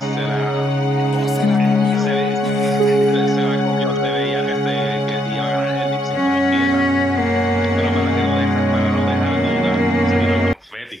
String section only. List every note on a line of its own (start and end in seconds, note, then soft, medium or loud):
0.00 6.16 C#3 medium
0.00 6.15 G#3 medium
0.00 1.88 D#4 medium
0.00 10.53 F#5 medium
1.56 10.53 C#4 medium
6.17 10.53 F#2 medium
6.40 10.53 B2 medium
7.60 10.53 D#3 medium